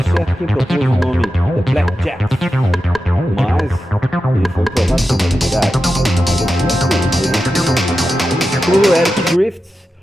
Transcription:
0.05 acid bass F2
0.17 acid bass F#2, cross-stick
0.27 acid bass F2
0.48 acid bass G#2
0.59 acid bass C3
0.70 acid bass F3
0.81 acid bass C3
0.91 acid bass F2
1.02 acid bass F#2, cross-stick
1.12 acid bass F2
1.24 cross-stick
1.34 acid bass F2
1.45 acid bass F3
1.55 acid bass F2
1.67 acid bass C3
1.77 acid bass F2
1.88 acid bass F#2, cross-stick
1.98 acid bass F2
2.20 acid bass G#2
2.31 acid bass C3
2.41 acid bass F3
2.52 acid bass C3
2.62 acid bass F2
2.74 acid bass F#2, cross-stick
2.84 acid bass F2
2.95 cross-stick
3.05 acid bass F2
3.17 acid bass F3
3.27 acid bass F2
3.38 acid bass C3
3.48 acid bass F2
3.59 acid bass F#2, cross-stick
3.69 acid bass F2
3.91 acid bass G#2
4.02 acid bass C3
4.12 acid bass F3
4.24 acid bass C3
4.34 acid bass F2
4.45 acid bass F#2, cross-stick
4.55 acid bass F2
4.67 cross-stick
4.77 acid bass F2, synth drone F3 C4, snare, closed hi-hat, tambourine, riser
4.88 analog synth bass F1, acid bass F3, closed hi-hat
4.98 analog synth bass F1, acid bass F2, open hi-hat, tambourine
5.09 analog synth bass F2, acid bass C3, closed hi-hat, tambourine
5.19 acid bass F2, snare, closed hi-hat, tambourine
5.31 analog synth bass F1, acid bass F#2, closed hi-hat
5.41 analog synth bass F1, acid bass F2, open hi-hat, tambourine
5.52 analog synth bass F1, closed hi-hat, tambourine
5.62 acid bass G#2, snare, closed hi-hat, tambourine
5.74 analog synth bass F1, acid bass C3, closed hi-hat
5.84 analog synth bass F1, acid bass F3, open hi-hat, tambourine
5.95 analog synth bass F1, acid bass C3, closed hi-hat, tambourine
6.05 acid bass F2, snare, closed hi-hat, tambourine
6.17 analog synth bass F2, acid bass F#2, closed hi-hat
6.27 analog synth bass D#1, acid bass F2, open hi-hat, tambourine
6.38 analog synth bass D#1, closed hi-hat, tambourine
6.48 acid bass F2, snare, closed hi-hat, tambourine
6.59 analog synth bass F1, acid bass F3, closed hi-hat
6.70 analog synth bass F1, acid bass F2, open hi-hat, tambourine
6.81 analog synth bass F2, acid bass C3, closed hi-hat, tambourine
6.91 acid bass F2, snare, closed hi-hat, tambourine
7.02 analog synth bass F1, acid bass F#2, closed hi-hat
7.12 analog synth bass F1, acid bass F2, open hi-hat, tambourine
7.24 analog synth bass F1, closed hi-hat, tambourine
7.34 acid bass G#2, snare, closed hi-hat
7.45 analog synth bass F1, acid bass C3, closed hi-hat
7.55 analog synth bass F1, acid bass F3, open hi-hat, tambourine
7.67 analog synth bass F2, acid bass C3, closed hi-hat, tambourine
7.77 acid bass F2, snare, closed hi-hat, tambourine
7.88 analog synth bass F2, acid bass F#2, closed hi-hat
7.98 analog synth bass F1, acid bass F2, open hi-hat, tambourine
8.09 analog synth bass F1, closed hi-hat, tambourine
8.20 acid bass F2, snare, closed hi-hat, tambourine
8.31 analog synth bass F1, acid bass F3, closed hi-hat
8.41 analog synth bass F1, acid bass F2, snare, open hi-hat, tambourine
8.52 analog synth bass F2, acid bass C3, closed hi-hat, tambourine
8.62 acid bass F2, snare, closed hi-hat, tambourine
8.74 analog synth bass F1, acid bass F#2, closed hi-hat
8.84 analog synth bass F1, acid bass F2, snare, open hi-hat, tambourine
8.95 analog synth bass F1, closed hi-hat, tambourine
9.05 acid bass G#2, snare, closed hi-hat, tambourine
9.17 analog synth bass F1, acid bass C3, closed hi-hat
9.27 analog synth bass F1, acid bass F3, snare, open hi-hat, tambourine

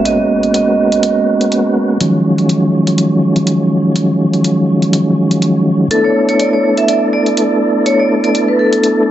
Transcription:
Already playing: tonewheel organ G#3 A#3 B3 C#4 F#4
0.05 vibraphone D#5, closed hi-hat
0.43 closed hi-hat
0.54 vibraphone D#5, closed hi-hat
0.92 closed hi-hat
1.03 closed hi-hat
1.41 closed hi-hat
1.52 closed hi-hat
2.00 tonewheel organ D#3 F3 F#3 G#3 C#4, closed hi-hat
2.38 closed hi-hat
2.49 closed hi-hat
2.87 closed hi-hat
2.98 closed hi-hat
3.36 closed hi-hat
3.47 closed hi-hat
3.96 closed hi-hat
4.33 closed hi-hat
4.44 closed hi-hat
4.82 closed hi-hat
4.93 closed hi-hat
5.31 closed hi-hat
5.42 closed hi-hat
5.91 tonewheel organ A3 B3 D4 E4 A4, vibraphone A4, closed hi-hat
6.04 vibraphone C#5
6.29 vibraphone C#5, closed hi-hat
6.40 vibraphone D5, closed hi-hat
6.53 vibraphone C#5
6.77 vibraphone E5, closed hi-hat
6.88 vibraphone D5, closed hi-hat
7.13 vibraphone D5
7.26 closed hi-hat
7.37 closed hi-hat
7.86 vibraphone C#5, closed hi-hat
7.99 vibraphone D5
8.24 vibraphone D5, closed hi-hat
8.35 closed hi-hat
8.48 vibraphone B4
8.59 vibraphone A4
8.73 closed hi-hat
8.84 closed hi-hat

